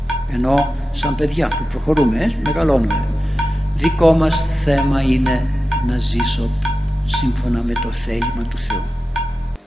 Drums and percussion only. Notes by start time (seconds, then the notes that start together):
0.10 low woodblock
0.58 low woodblock
1.03 low woodblock
1.52 low woodblock
1.97 low woodblock
2.46 low woodblock
2.90 low woodblock
3.39 low woodblock
3.84 low woodblock
4.32 low woodblock
4.78 low woodblock
5.26 low woodblock
5.72 low woodblock
6.20 low woodblock
6.65 low woodblock
7.14 low woodblock
7.76 low woodblock
8.22 low woodblock
8.70 low woodblock
9.16 low woodblock